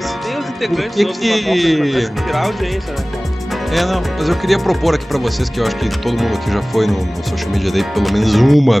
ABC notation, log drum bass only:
X:1
M:4/4
L:1/16
Q:"Swing 16ths" 1/4=112
K:G#dor
V:1 name="Log drum bass" clef=bass
z16 | z3 G,,,3 G,,,2 B,,,3 G,,, z G,,, B,,,2 | A,,,3 A,,,2 G,,,2 A,,, G,,,3 A,,, A,,,2 D,,2 | z3 D,,3 D,,2 D,,3 C,, z C,, D,,2 |]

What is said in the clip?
Se nem os integrantes que que- tirar a audiência, né, cara? É, não, mas eu queria propor aqui pra vocês, que eu acho que todo mundo aqui já foi no, no Social Media Day pelo menos uma